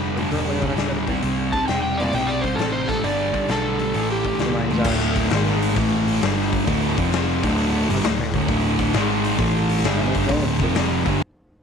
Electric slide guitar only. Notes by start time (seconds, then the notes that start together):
1.52 A5
1.68 G5
1.82 G5
1.97 D5
2.15 G5
2.27 D5
2.41 C5
2.56 A4
2.72 C5
2.88 A4
3.04 D5
3.51 A4
4.12 G4